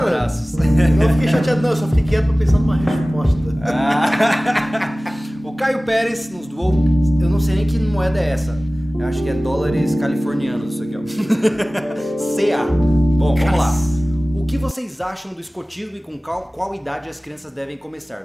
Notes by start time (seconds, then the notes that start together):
Already playing: D3 F3 A3 C4 D4
0.20 A#1, tambourine, shaker
0.53 D#3 F3
0.58 C2 G3, closed hi-hat
0.62 A#3 D4
0.95 closed hi-hat, tambourine, shaker
1.19 snare
1.33 snare, closed hi-hat
1.73 tambourine, shaker
1.92 kick
2.08 C2, closed hi-hat
2.46 D#3 F3 G3, kick, tambourine, shaker
2.51 A#3 C4
2.84 snare, closed hi-hat
3.24 kick, closed hi-hat, tambourine, shaker
3.57 D3 F3
3.63 A3 C4
3.69 D4
6.61 C2 D#3
6.66 F3 G3
6.70 A#3 D4
8.95 C4 F4
9.17 D4 G4
9.55 F4 A#4
9.65 D3 D#3
9.71 F3 A3 C4
9.76 D4
11.82 A4 D5
11.98 G4 C5
12.20 D4 A4
12.36 D4 G4
12.58 C4 F4
12.68 C2 D#3
12.73 F3 G3
12.77 A#3 D4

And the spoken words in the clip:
Abraços. Eu não fiquei chateado, não, eu só fiquei quieto pra pensar numa resposta. Ah. O Caio Pérez nos doou. Eu não sei nem que moeda é essa. Eu acho que é dólares californianos isso aqui, ó. CA. Bom, vamos lá. O que vocês acham do escotismo e com qual, qual idade as crianças devem começar?